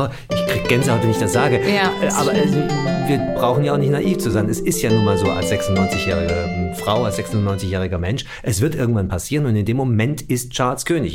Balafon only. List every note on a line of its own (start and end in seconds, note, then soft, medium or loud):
0.30 0.64 F3 medium
0.47 0.98 G4 medium
0.64 1.15 A4 medium
0.81 1.15 F3 medium
0.98 1.31 B4 medium
1.15 1.32 C4 medium
1.32 1.83 B4 medium
1.66 1.99 G3 medium
1.66 2.16 A4 medium
1.83 2.34 G4 medium
2.00 2.34 G3 medium
2.17 2.51 A4 medium
2.34 2.68 F3 medium
2.60 2.76 F5 medium
2.68 2.84 G5 medium
2.77 2.93 A5 medium
2.85 3.19 F3 medium
2.85 3.01 E5 medium
2.94 3.10 F5 medium
3.02 3.18 G5 medium
3.11 3.27 F5 medium
3.19 3.36 C4 medium
3.19 3.35 E5 medium
3.28 3.44 D5 medium
3.36 3.52 C5 medium
3.44 3.60 B4 medium
3.53 3.69 A4 medium
3.62 3.78 B4 medium
3.71 4.04 G3 medium
3.71 3.86 A4 medium
3.80 3.95 G4 medium
3.88 4.04 A4 medium
3.96 4.12 G4 medium
4.05 4.39 G3 medium
4.05 4.20 F4 medium
4.13 4.29 G4 medium
4.23 4.38 F4 medium
4.30 4.46 E4 medium
4.39 4.73 F3 medium
4.56 5.07 G4 medium
4.73 5.24 A4 medium
4.91 5.24 F3 medium
5.07 5.40 B4 medium
5.24 5.41 C4 medium
5.41 5.92 B4 medium
5.75 6.09 G3 medium
5.75 6.25 A4 medium
5.93 6.44 G4 medium
6.10 6.44 G3 medium
6.26 6.60 A4 medium
6.44 6.78 F3 medium
6.60 7.11 G4 medium
6.77 7.29 A4 medium
6.95 7.29 F3 medium
7.12 7.45 B4 medium
7.29 7.46 C4 medium
7.46 7.97 B4 medium
7.80 8.13 G3 medium
7.80 8.31 A4 medium
7.98 8.49 G4 medium
8.15 8.49 G3 medium
8.32 8.66 A4 medium